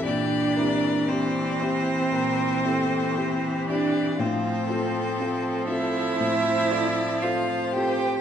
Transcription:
<<
  \new Staff \with { instrumentName = "Violin" } { \time 4/4 \key c \major \tempo 4 = 58 d''4 c''2~ c''8 d''8 | c''4. e''4. f''8 g''8 | }
  \new Staff \with { instrumentName = "Violin" } { \time 4/4 \key c \major g'8 bes'8 d''8 c''8 bes'8 a'8 g'4 | f'8 a'4. c''8 d''8 c''4 | }
  \new Staff \with { instrumentName = "Grand piano" } { \time 4/4 \key c \major bes,8 <c' e' g'>8 <c' e' g'>8 <c' e' g'>8 bes,8 <c' e' g'>8 <c' e' g'>8 <c' e' g'>8 | a,8 <c' f' a'>8 <c' f' a'>8 <c' f' a'>8 a,8 <c' f' a'>8 <c' f' a'>8 <c' f' a'>8 | }
  \new Staff \with { instrumentName = "Cello" } { \time 4/4 \key c \major d'4 c'2~ c'8 d'8 | c'4. e'4. f'8 g'8 | }
  \new Staff \with { instrumentName = "Viola" } { \clef bass \time 4/4 \key c \major e1 | f1 | }
>>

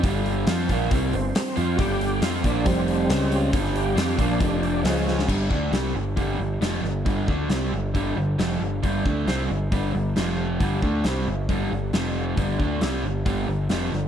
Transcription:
<<
  \new Staff \with { instrumentName = "Tonewheel organ" } { \time 4/4 \key g \minor \tempo 4 = 136 r2 r8 c'8 c'8 f'8 | <fis' g'>4 f'8 d'8 <g c'>2 | r8 g'4 d'4 d'8 <f gis>4 | r1 |
r1 | r1 | r1 | r1 | }
  \new Staff \with { instrumentName = "Overdriven electric guitar" } { \clef bass \time 4/4 \key g \minor <g, d g>4 <f c' f'>8 <bes, f bes>8 <c g c'>8 <g, d>8 r8 <f c' f'>8 | <g, d g>4 <f c' f'>8 <bes, f bes>8 <f, c f>4 <cis gis cis'>4 | <g, d g>4 <f c' f'>8 <bes, f bes>8 <f, c f>4 <cis gis cis'>4 | <g, d g>8 <d a d'>8 <c g c'>8 <g, d>8 <g, d g>8 <g, d>8 <f, c f>8 <g, d>8 |
<g, d g>8 <d a d'>8 <c g c'>8 <g, d>8 <g, d g>8 <g, d>8 <f, c f>8 <g, d>8 | <g, d g>8 <d a d'>8 <c g c'>8 <g, d>8 <g, d g>8 <g, d>8 <f, c f>4 | <g, d g>8 <d a d'>8 <c g c'>8 <g, d>8 <g, d g>8 <g, d>8 <f, c f>4 | <g, d g>8 <d a d'>8 <c g c'>8 <g, d>8 <g, d g>8 <g, d>8 <f, c f>8 <g, d>8 | }
  \new Staff \with { instrumentName = "Picked electric bass" } { \clef bass \time 4/4 \key g \minor g,,4 f,8 bes,,8 c,8 g,,8 r8 f,8 | g,,4 f,8 bes,,8 f,,4 cis,4 | g,,4 f,8 bes,,8 f,,4 cis,4 | g,,8 d,8 c,8 g,,8 g,,8 g,,8 f,,8 g,,8 |
g,,8 d,8 c,8 g,,8 g,,8 g,,8 f,,8 g,,8 | g,,8 d,8 c,8 g,,8 g,,8 g,,8 f,,4 | g,,8 d,8 c,8 g,,8 g,,8 g,,8 f,,4 | g,,8 d,8 c,8 g,,8 g,,8 g,,8 f,,8 g,,8 | }
  \new DrumStaff \with { instrumentName = "Drums" } \drummode { \time 4/4 <hho bd>8 hho8 <hho sn>8 <hho bd>8 <hho bd>8 hho8 <hho sn>8 hho8 | <hho bd>8 hho8 <hho sn>8 <hho bd>8 <hho bd>8 hho8 <hho sn>8 hho8 | <hho bd>16 sn16 hho8 <hho sn>8 <hho bd>8 <hho bd>8 hho8 <hho sn>8 sn16 sn16 | <cymc bd>8 bd8 <hho sn>4 <hho bd>4 <hho sn>8 sn8 |
<hho bd>8 bd8 <hho sn>4 <hho bd>4 <hho sn>4 | <hho bd>8 bd8 <hho sn>4 <hho bd>4 <hho sn>4 | <hho bd>8 bd8 <hho sn>4 <hho bd>4 <hho sn>4 | <hho bd>8 bd8 <hho sn>4 <hho bd>4 <hho sn>8 sn8 | }
>>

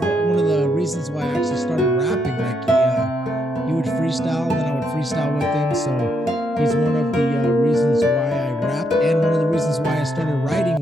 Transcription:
\new Staff \with { instrumentName = "Nylon-string guitar" } { \time 3/4 \key cis \phrygian \tempo 4 = 68 << { gis'4. f'8 fis'8 fis''8 | \key a \minor e''2 a''4 | g''4 f''8 a'8 bes'4 | d''4 b'4 a'4 | } \\ { \tuplet 3/2 { gis,8 cis'8 b8 cis'8 b8 cis'8 a,8 a8 <a cis'>8 } | \tuplet 3/2 { c8 c'8 a8 b8 a8 b8 a8 c'8 a8 } | \tuplet 3/2 { d8 f'8 bes8 c'8 bes8 c'8 bes8 f'8 d'8 } | \tuplet 3/2 { d8 e'8 gis8 a8 gis8 a8 c8 a8 <a e'>8 } | } >> }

